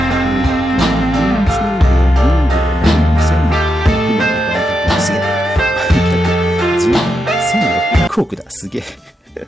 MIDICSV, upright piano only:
0, 0, Header, 1, 2, 480
1, 0, Start_track
1, 0, Tempo, 682594
1, 2707, Time_signature, 12, 3, 24, 8
1, 5678, End_track
2, 0, Start_track
2, 0, Title_t, "Upright piano"
2, 0, Program_c, 0, 0
2, 56, Note_on_c, 0, 67, 59
2, 63, Note_on_c, 0, 69, 51
2, 70, Note_on_c, 0, 75, 65
2, 240, Note_off_c, 0, 67, 0
2, 244, Note_off_c, 0, 69, 0
2, 247, Note_off_c, 0, 75, 0
2, 309, Note_on_c, 0, 67, 59
2, 315, Note_on_c, 0, 69, 53
2, 323, Note_on_c, 0, 75, 54
2, 487, Note_off_c, 0, 67, 0
2, 490, Note_off_c, 0, 69, 0
2, 494, Note_off_c, 0, 75, 0
2, 548, Note_on_c, 0, 67, 57
2, 557, Note_on_c, 0, 69, 51
2, 564, Note_on_c, 0, 75, 58
2, 726, Note_off_c, 0, 67, 0
2, 731, Note_off_c, 0, 69, 0
2, 735, Note_off_c, 0, 75, 0
2, 793, Note_on_c, 0, 67, 63
2, 796, Note_on_c, 0, 69, 60
2, 803, Note_on_c, 0, 74, 68
2, 969, Note_off_c, 0, 67, 0
2, 971, Note_off_c, 0, 69, 0
2, 974, Note_off_c, 0, 74, 0
2, 1035, Note_on_c, 0, 67, 67
2, 1040, Note_on_c, 0, 69, 66
2, 1046, Note_on_c, 0, 77, 75
2, 1210, Note_off_c, 0, 67, 0
2, 1213, Note_off_c, 0, 69, 0
2, 1216, Note_off_c, 0, 77, 0
2, 1266, Note_on_c, 0, 67, 69
2, 1269, Note_on_c, 0, 69, 59
2, 1277, Note_on_c, 0, 75, 69
2, 1446, Note_off_c, 0, 67, 0
2, 1448, Note_off_c, 0, 69, 0
2, 1451, Note_off_c, 0, 75, 0
2, 1516, Note_on_c, 0, 67, 76
2, 1522, Note_on_c, 0, 69, 65
2, 1529, Note_on_c, 0, 74, 79
2, 1691, Note_off_c, 0, 67, 0
2, 1694, Note_off_c, 0, 69, 0
2, 1697, Note_off_c, 0, 74, 0
2, 1749, Note_on_c, 0, 67, 63
2, 1753, Note_on_c, 0, 69, 62
2, 1759, Note_on_c, 0, 75, 76
2, 1928, Note_off_c, 0, 67, 0
2, 1930, Note_off_c, 0, 69, 0
2, 1933, Note_off_c, 0, 75, 0
2, 1988, Note_on_c, 0, 67, 71
2, 1994, Note_on_c, 0, 69, 63
2, 1994, Note_on_c, 0, 75, 68
2, 2167, Note_off_c, 0, 67, 0
2, 2170, Note_off_c, 0, 69, 0
2, 2170, Note_off_c, 0, 75, 0
2, 2219, Note_on_c, 0, 67, 69
2, 2225, Note_on_c, 0, 69, 63
2, 2229, Note_on_c, 0, 75, 71
2, 2403, Note_off_c, 0, 67, 0
2, 2405, Note_off_c, 0, 69, 0
2, 2408, Note_off_c, 0, 75, 0
2, 2454, Note_on_c, 0, 67, 55
2, 2457, Note_on_c, 0, 69, 49
2, 2463, Note_on_c, 0, 75, 61
2, 2641, Note_off_c, 0, 67, 0
2, 2642, Note_off_c, 0, 69, 0
2, 2645, Note_off_c, 0, 75, 0
2, 2707, Note_on_c, 0, 67, 59
2, 2711, Note_on_c, 0, 69, 62
2, 2711, Note_on_c, 0, 75, 75
2, 2887, Note_off_c, 0, 67, 0
2, 2889, Note_off_c, 0, 69, 0
2, 2889, Note_off_c, 0, 75, 0
2, 2942, Note_on_c, 0, 67, 52
2, 2945, Note_on_c, 0, 69, 47
2, 2951, Note_on_c, 0, 75, 66
2, 3125, Note_off_c, 0, 67, 0
2, 3126, Note_off_c, 0, 69, 0
2, 3129, Note_off_c, 0, 75, 0
2, 3190, Note_on_c, 0, 67, 52
2, 3195, Note_on_c, 0, 69, 47
2, 3201, Note_on_c, 0, 75, 61
2, 3369, Note_off_c, 0, 67, 0
2, 3371, Note_off_c, 0, 69, 0
2, 3374, Note_off_c, 0, 75, 0
2, 3433, Note_on_c, 0, 67, 54
2, 3438, Note_on_c, 0, 69, 51
2, 3446, Note_on_c, 0, 75, 61
2, 3610, Note_off_c, 0, 67, 0
2, 3612, Note_off_c, 0, 69, 0
2, 3616, Note_off_c, 0, 75, 0
2, 3662, Note_on_c, 0, 67, 51
2, 3667, Note_on_c, 0, 69, 50
2, 3676, Note_on_c, 0, 77, 55
2, 3845, Note_off_c, 0, 67, 0
2, 3847, Note_off_c, 0, 69, 0
2, 3852, Note_off_c, 0, 77, 0
2, 3910, Note_on_c, 0, 67, 56
2, 3911, Note_on_c, 0, 69, 53
2, 3919, Note_on_c, 0, 75, 62
2, 4088, Note_off_c, 0, 67, 0
2, 4089, Note_off_c, 0, 69, 0
2, 4093, Note_off_c, 0, 75, 0
2, 4148, Note_on_c, 0, 67, 50
2, 4152, Note_on_c, 0, 69, 46
2, 4160, Note_on_c, 0, 75, 65
2, 4328, Note_off_c, 0, 67, 0
2, 4330, Note_off_c, 0, 69, 0
2, 4334, Note_off_c, 0, 75, 0
2, 4391, Note_on_c, 0, 67, 64
2, 4393, Note_on_c, 0, 69, 52
2, 4401, Note_on_c, 0, 75, 62
2, 4569, Note_off_c, 0, 67, 0
2, 4570, Note_off_c, 0, 69, 0
2, 4574, Note_off_c, 0, 75, 0
2, 4627, Note_on_c, 0, 67, 53
2, 4636, Note_on_c, 0, 69, 45
2, 4639, Note_on_c, 0, 75, 52
2, 4807, Note_off_c, 0, 67, 0
2, 4812, Note_off_c, 0, 69, 0
2, 4813, Note_off_c, 0, 75, 0
2, 4861, Note_on_c, 0, 67, 62
2, 4868, Note_on_c, 0, 69, 51
2, 4874, Note_on_c, 0, 74, 60
2, 5044, Note_off_c, 0, 67, 0
2, 5047, Note_off_c, 0, 69, 0
2, 5051, Note_off_c, 0, 74, 0
2, 5100, Note_on_c, 0, 67, 53
2, 5103, Note_on_c, 0, 69, 53
2, 5107, Note_on_c, 0, 75, 61
2, 5283, Note_off_c, 0, 67, 0
2, 5285, Note_off_c, 0, 69, 0
2, 5287, Note_off_c, 0, 75, 0
2, 5350, Note_on_c, 0, 67, 50
2, 5351, Note_on_c, 0, 69, 49
2, 5357, Note_on_c, 0, 75, 54
2, 5529, Note_off_c, 0, 67, 0
2, 5529, Note_off_c, 0, 69, 0
2, 5532, Note_off_c, 0, 75, 0
2, 5582, Note_on_c, 0, 68, 65
2, 5587, Note_on_c, 0, 72, 63
2, 5589, Note_on_c, 0, 74, 64
2, 5678, Note_off_c, 0, 68, 0
2, 5678, Note_off_c, 0, 72, 0
2, 5678, Note_off_c, 0, 74, 0
2, 5678, End_track
0, 0, End_of_file